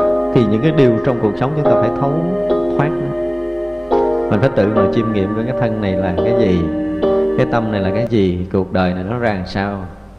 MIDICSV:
0, 0, Header, 1, 2, 480
1, 0, Start_track
1, 0, Tempo, 566038
1, 200, Time_signature, 4, 2, 24, 8
1, 6841, End_track
2, 0, Start_track
2, 0, Title_t, "FM electric piano"
2, 0, Program_c, 0, 5
2, 0, Note_on_c, 0, 60, 78
2, 0, Note_on_c, 0, 65, 70
2, 0, Note_on_c, 0, 68, 77
2, 0, Note_on_c, 0, 75, 89
2, 119, Control_c, 0, 64, 127
2, 841, Note_off_c, 0, 60, 0
2, 843, Note_off_c, 0, 65, 0
2, 844, Note_off_c, 0, 68, 0
2, 846, Note_off_c, 0, 75, 0
2, 1397, Note_on_c, 0, 60, 77
2, 1401, Note_on_c, 0, 65, 68
2, 1404, Note_on_c, 0, 68, 70
2, 1406, Note_on_c, 0, 75, 82
2, 2060, Note_off_c, 0, 60, 0
2, 2062, Note_off_c, 0, 65, 0
2, 2063, Note_off_c, 0, 68, 0
2, 2065, Note_off_c, 0, 75, 0
2, 2117, Note_on_c, 0, 60, 77
2, 2121, Note_on_c, 0, 65, 68
2, 2124, Note_on_c, 0, 68, 69
2, 2129, Note_on_c, 0, 75, 84
2, 3000, Note_off_c, 0, 60, 0
2, 3003, Note_off_c, 0, 65, 0
2, 3004, Note_off_c, 0, 68, 0
2, 3006, Note_off_c, 0, 75, 0
2, 3314, Note_on_c, 0, 60, 73
2, 3318, Note_on_c, 0, 65, 66
2, 3322, Note_on_c, 0, 68, 72
2, 3325, Note_on_c, 0, 70, 82
2, 3978, Note_off_c, 0, 60, 0
2, 3981, Note_off_c, 0, 65, 0
2, 3983, Note_off_c, 0, 68, 0
2, 3984, Note_off_c, 0, 70, 0
2, 4035, Note_on_c, 0, 58, 75
2, 4037, Note_on_c, 0, 63, 69
2, 4040, Note_on_c, 0, 67, 68
2, 4045, Note_on_c, 0, 74, 84
2, 4050, Control_c, 0, 64, 0
2, 4221, Control_c, 0, 64, 127
2, 4919, Note_off_c, 0, 58, 0
2, 4920, Note_off_c, 0, 63, 0
2, 4922, Note_off_c, 0, 67, 0
2, 4924, Note_off_c, 0, 74, 0
2, 5237, Note_on_c, 0, 58, 78
2, 5238, Note_on_c, 0, 63, 70
2, 5245, Note_on_c, 0, 67, 71
2, 5245, Note_on_c, 0, 74, 78
2, 5900, Note_off_c, 0, 58, 0
2, 5901, Note_off_c, 0, 63, 0
2, 5904, Note_off_c, 0, 67, 0
2, 5904, Note_off_c, 0, 74, 0
2, 5955, Note_on_c, 0, 58, 77
2, 5958, Note_on_c, 0, 63, 73
2, 5960, Note_on_c, 0, 67, 72
2, 5964, Note_on_c, 0, 74, 86
2, 6839, Note_off_c, 0, 58, 0
2, 6841, Note_off_c, 0, 63, 0
2, 6841, Note_off_c, 0, 67, 0
2, 6841, Note_off_c, 0, 74, 0
2, 6841, End_track
0, 0, End_of_file